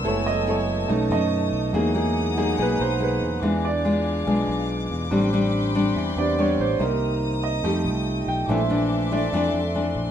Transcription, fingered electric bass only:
X:1
M:4/4
L:1/8
Q:1/4=142
K:Ephr
V:1 name="Fingered electric bass" clef=bass
^F,,,4 B,,, ^F,,2 B,,, | E,,4 B,,, B,,,2 E,, | E,,4 B,,, B,,,2 E,, | A,,,4 E,, E,,2 A,,, |
C,,4 F,, C,,2 B,,, | _B,,,4 F,, F,,2 B,,, |]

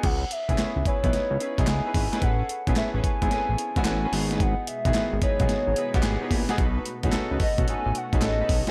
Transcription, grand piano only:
X:1
M:4/4
L:1/16
Q:"Swing 16ths" 1/4=110
K:C#m
V:1 name="Grand piano"
z3 [B,CEG]3 z [B,DEB]3 z [B,DEG]3 z [B,DEB] | z3 [B,CEG]3 z [B,^B,CEG]3 z [=B,CEF]3 [B,DFG]2- | [B,DFG]2 z [D,B,FG]3 z [B,DFG]3 z [B,DF=G^G]3 z [B,DFG] | z3 [CDFGA]3 z [CDFA]3 z [CDFGA]3 z2 |]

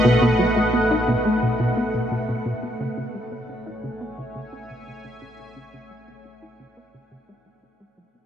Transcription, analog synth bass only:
X:1
M:4/4
L:1/16
Q:1/4=87
K:C#m
V:1 name="Analog synth bass" clef=bass
B,, B,, F, A, B, D B,, A, B,, B,, B, B,, B,, B,, B,, B, | C, C, G, B, C E C, B, C, C, C C, C, C, C, C | C, C, G, B, C E C, B, C, C, G, G, C G, F, B, |]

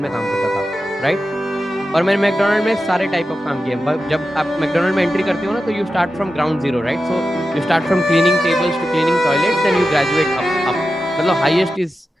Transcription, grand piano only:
X:1
M:4/4
L:1/16
Q:1/4=62
K:G
V:1 name="Grand piano" clef=bass
[G,,,G,,] G, D G, D, B, G, D, G, D, D G, D, B, G, D, | D,, F, D F, A,, A, F, A,, E,, E, B, E, B,, G, E, B,, | [K:Em] G,,, E, B, G B E G, E, A,,, E, C G, E, E G, E, |]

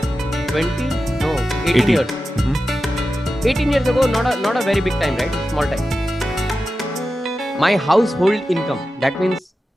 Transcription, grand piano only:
X:1
M:4/4
L:1/16
Q:"Swing 16ths" 1/4=102
K:Bdor
V:1 name="Grand piano" clef=bass
[D,F,A,C]3 [D,F,A,C] z2 [D,F,A,C] z3 [D,F,A,C] z3 [D,F,A,C] z | z3 [D,F,A,C] z2 [D,F,A,C] z3 [D,F,A,C] z3 [D,F,A,C]2 | [E,G,B,C]3 [E,G,B,C] z2 [E,G,B,C] z3 [E,G,B,C] z3 [E,G,B,C] z | z3 [E,G,B,C] z2 [E,G,B,C] z3 [E,G,B,C] z3 [E,G,B,C] z |]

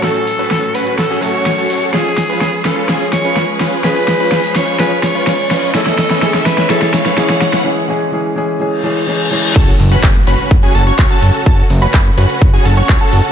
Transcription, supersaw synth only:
X:1
M:4/4
L:1/16
Q:1/4=126
K:F#m
V:1 name="Supersaw synth"
[CFA] z2 [CFB] z2 [CFB]2 z [CFG] [CFA] [CFc]2 [CFA]3 | [C^EG] z2 [CEB] z2 [CEB]2 [CEG] z2 [CEB] z2 [CEB]2 | [C^EG] z2 [CEB] z2 [CEB]2 [CEG] z2 [CEB] z2 [CEB]2 | [CEG] z2 [CEB] [CEG] z2 [CEB] [CEG] z2 [CEB] [CEG] z2 [CEB] |
z16 | [CFA] z2 [CFB] z2 [CFB]2 z [CFG] [CFA] [CFc]2 [CFA]3 | [CFA] z2 [CFB] z2 [CFB]2 z [CFG] [CFA] [CFc]2 [CFA]3 |]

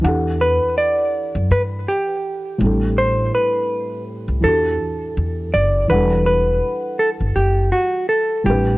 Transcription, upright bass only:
X:1
M:4/4
L:1/16
Q:"Swing 16ths" 1/4=82
K:Em
V:1 name="Upright bass" clef=bass
E,,3 z4 F,, G,,2 z4 A,,,2- | A,,,2 z4 z C,, E,,2 z2 E,,2 F,,,2 | E,,,4 z3 G,,, F,,,2 z4 A,,,2 |]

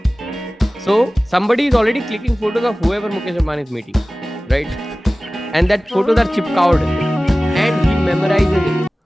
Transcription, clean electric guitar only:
X:1
M:4/4
L:1/16
Q:1/4=108
K:Ebm
V:1 name="Clean electric guitar"
z [G,DEB] [G,DEB] z2 [G,DEB] [G,DEB] z6 [G,DEB] [F,CEA] z | z [F,CEA] [F,CEA] z2 [F,CEA] [F,CEA] z6 [F,CEA] [F,CEA] z | z [F,CEA] [F,CEA] z2 [F,CEA] [F,CEA] z6 [F,CEA] [F,CEA] z | z [B,DGB] [B,DGB] z2 [B,DGB] [B,DGB] z [B,DGB] z2 [B,DGB] z [B,DGB] [B,DGB] z |]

